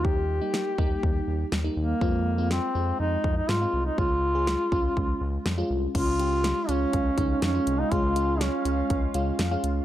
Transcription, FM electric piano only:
\new Staff \with { instrumentName = "FM electric piano" } { \time 4/4 \key des \lydian \tempo 4 = 122 <g bes ees'>8 r16 <g bes ees'>8 r16 <g bes ees'>4. r16 <g bes ees'>8 r16 | <aes c' f'>8 r16 <aes c' f'>8 r16 <aes c' f'>4. r16 <aes c' f'>8 r16 | <aes des' f'>8 r16 <aes des' aes'>8 r16 <aes des' f'>4. r16 <aes des' f'>8 r16 | <aes des' f'>8 <aes des' g'>8. r16 <aes des' f'>8. r16 <aes des' ees'>8 r16 <aes des' f'>8 r16 |
<aes des' aes'>8 <aes des' f'>8. r16 <aes des' f'>8. r16 <aes des' f'>8 r16 <aes des' f'>8 r16 | }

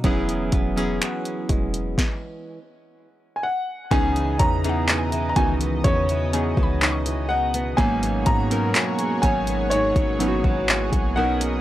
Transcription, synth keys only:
\new Staff \with { instrumentName = "Synth keys" } { \time 4/4 \key cis \dorian \tempo 4 = 62 <fis b cis' e' gis'>8 r16 <fis b cis' e' gis'>4~ <fis b cis' e' gis'>16 r2 | <e b cis' dis' gis'>8 r16 <e b cis' dis' gis'>8 r16 <dis e b cis' dis' fis'>8. r16 <e b cis' dis' gis'>4 r8 | <fis ais b cis' dis'>8 r16 <fis b cis' dis' ais'>8 r16 <fis b cis' dis' cis''>8. r16 <fis b cis' dis' e' fis'>8. r16 <fis b cis' dis' ais'>8 | }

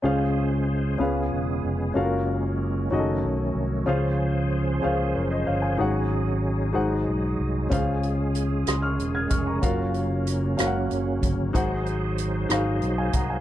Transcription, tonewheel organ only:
<<
  \new Staff \with { instrumentName = "Tonewheel organ" } { \time 6/8 \key des \major \tempo 4. = 63 << { aes'2. | ges2. | aes'2.~ | aes'2.~ |
aes'2. | ges2. | aes'2. | } \\ { des'2.~ | des'4. des'4.~ | des'2. | ees'2. |
des'2.~ | des'2. | ees'2. | } >> }
  \new Staff \with { instrumentName = "Tonewheel organ" } { \clef bass \time 6/8 \key des \major << { c''4. ces'4. | bes4. a4. | c''2. | r4. aes4.~ |
aes2. | bes2. | c''2. | } \\ { aes2.~ | aes4. ees4. | f2. | ges2. |
des2.~ | des2. | ges2. | } >> }
>>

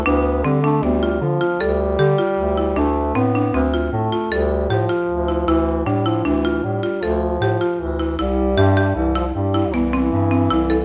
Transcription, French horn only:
\new Staff \with { instrumentName = "French horn" } { \clef bass \time 7/4 \key d \dorian \tempo 4 = 155 b4 g8 a8 g4 f4 g2. | a4 b4. r8 a4 g4 f2 | e4 g8 f8 e4 g4 f2 e4 | g2 e8 f8 g4 e2. | }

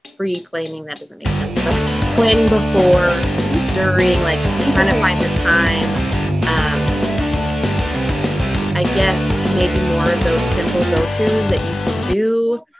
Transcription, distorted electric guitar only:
\new Staff \with { instrumentName = "Distorted electric guitar" } { \clef bass \time 4/4 \key g \major \tempo 4 = 198 r1 | <g, d g>8 <g, d>8 <b, fis b>8 <d a d'>4 <g, d g>4 <d a d'>8~ | <d a d'>4 <g, d g>8 <d a d'>8 <c g c'>8 <g, d g>4 <c g c'>8 | <g, d g>8 <g, d>8 <b, fis b>8 <d a d'>4 <g, d g>4 <d a d'>8~ |
<d a d'>4 <g, d g>8 <d a d'>8 <c g c'>8 <g, d g>4 <c g c'>8 | <g, d g>8 <g, d>8 <b, fis b>8 <d a d'>4 <g, d g>4 <d a d'>8~ | <d a d'>4 <g, d g>8 <d a d'>8 <c g c'>8 <g, d g>4 <c g c'>8 | <g, d g>8 <g, d>8 <b, fis b>8 <d a d'>4 <g, d g>4 <d a d'>8~ |
<d a d'>4 <g, d g>8 <b, fis b>4 <g, d g>4 <f c' f'>8 | r1 | }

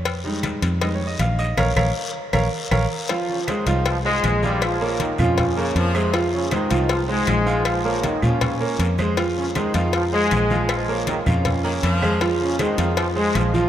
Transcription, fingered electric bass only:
\new Staff \with { instrumentName = "Fingered electric bass" } { \clef bass \time 4/4 \key bes \dorian \tempo 4 = 158 f,4. f,4. bes,,4 | bes,,8 bes,,8 r4 bes,,8 r8 bes,,8 r8 | r4. c,4. bes,,4~ | bes,,4. f,4. f,4~ |
f,4. c,4. bes,,4~ | bes,,4. bes,4. f,4~ | f,4. f,4. bes,,4~ | bes,,4. f,4. f,4~ |
f,4. f,4. bes,,4 | }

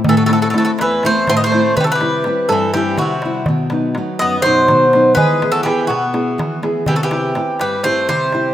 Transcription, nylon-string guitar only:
\new Staff \with { instrumentName = "Nylon-string guitar" } { \time 7/8 \tempo 4 = 123 a,8 <a c' e'>8 <a c' e'>8 e,8 <a c' e'>8 a,8 <a c' e'>8 | c8 <g c' e'>8 <g c' e'>8 g,8 <g c' e'>8 c8 <g c' e'>8 | b,8 <fis b dis'>8 <fis b dis'>8 fis,8 <b, fis dis'>8 b,8 <fis b dis'>8 | e8 <b e' gis'>8 <b e' gis'>8 b,8 <b e' gis'>8 e8 <b e' gis'>8 |
c8 <c' e' g'>8 <c' e' g'>8 g,8 <c' e' g'>8 c8 <c' e' g'>8 | }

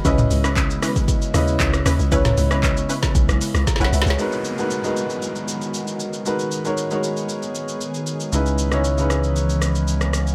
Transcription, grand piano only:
\new Staff \with { instrumentName = "Grand piano" } { \time 4/4 \key gis \minor \tempo 4 = 116 << { r1 | r2. r16 <cis'' fis''>16 <b' e''>16 <gis' cis''>16~ | <gis' cis''>16 r2. r8. | r1 |
r1 | } \\ { <cis cis' e' b' dis''>4. r4 <cis cis' e' b' dis''>4~ <cis cis' e' b' dis''>16 r16 | <cis cis' e' b' cis''>4. r2 r8 | <gis dis' fis' ais' b'>8 r16 <gis dis' fis' ais' b'>8 <gis dis' fis' ais' b'>4. r4 r16 | <gis dis' fis' ais' b'>8 r16 <gis dis' fis' ais' cis''>8 <gis dis' fis' ais' cis''>4. r4 r16 |
<cis cis' dis' e' b'>8 r16 <cis cis' dis' e' cis''>8 <cis cis' dis' e' b'>4. r4 r16 | } >> }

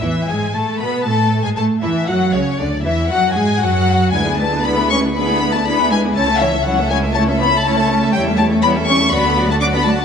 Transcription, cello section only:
\new Staff \with { instrumentName = "Cello section" } { \time 4/4 \key a \major \tempo 4 = 118 e8 gis8 a8 b8 a8. gis16 a8 e8 | fis8 cis8 d8 e8 fis8 gis8 fis4 | gis8 a8 b8 cis'8 b8. a16 b8 gis8 | a8 e8 fis8 gis8 a8 b8 a4 |
\key d \major g8 a8 b8 cis'8 b8. a16 d'16 b16 a8 | }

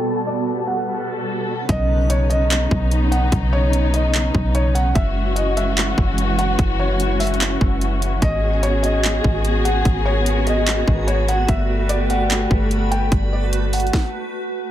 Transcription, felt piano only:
\new Staff \with { instrumentName = "Felt piano" } { \time 4/4 \key b \major \tempo 4 = 147 r8 d''4 fis''2~ fis''8 | dis''4 cis''8 dis''2 fis''8 | r8 cis''4 dis''4. cis''8 fis''8 | e''4 dis''8 e''2 fis''8 |
r8 cis''4 e''2~ e''8 | dis''4 cis''8 dis''2 fis''8 | r8 cis''4 dis''4. cis''8 fis''8 | e''4 d''8 fis''2 g''8 |
r8 d''4 fis''2~ fis''8 | }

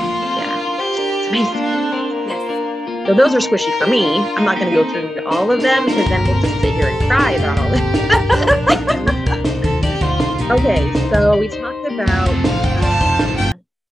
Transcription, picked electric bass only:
\new Staff \with { instrumentName = "Picked electric bass" } { \clef bass \time 4/4 \key bes \major \tempo 4 = 160 r1 | r1 | r1 | r1 |
g,,8 g,,8 bes,,8 a,,4 g,,8 bes,,8 f,,8 | g,,8 g,,8 a,,8 g,,4 bes,,4 c,8~ | c,8 c,8 c,8 ees,4 d,8 c,8 bes,,8 | c,8 c,8 c,8 d,8 r2 |
f,,8 f,,8 a,,8 g,,4 f,,8 a,,8 g,,8 | }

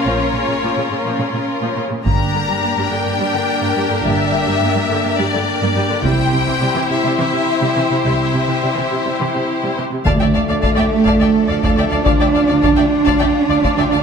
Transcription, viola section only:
\new Staff \with { instrumentName = "Viola section" } { \time 7/8 \key c \mixolydian \tempo 4 = 105 << { des'2.~ des'16 r16 | d'2.~ d'8~ | d'2.~ d'8 | e'2.~ e'8~ |
e'2.~ e'16 r16 | \key d \minor d''16 d''16 d''16 d''16 d''16 d''16 r16 d''16 d''16 r16 d''16 d''16 d''16 d''16 | d''16 d''16 d''16 d''16 d''16 d''16 r16 d''16 d''16 r16 d''16 d''16 d''16 d''16 | } \\ { f16 r16 des16 des16 f16 des16 des16 f16 des16 des16 r16 f16 des16 des16 | bes16 r16 d16 g16 bes16 g16 d16 bes16 g16 d16 r16 bes16 g16 d16 | bes16 r16 d16 g16 bes16 g16 d16 bes16 g16 d16 r16 bes16 g16 d16 | g16 r16 c16 e16 g16 e16 c16 g16 e16 c16 r16 g16 e16 c16 |
g16 r16 c16 e16 g16 e16 c16 g16 e16 c16 r16 g16 e16 c16 | d''16 d''16 d''16 d''16 d''16 d''16 r16 d''16 d''16 r16 d''16 d''16 d''16 d''16 | d''16 d''16 d''16 d''16 d''16 d''16 r16 d''16 d''16 r16 d''16 d''16 d''16 d''16 | } >> }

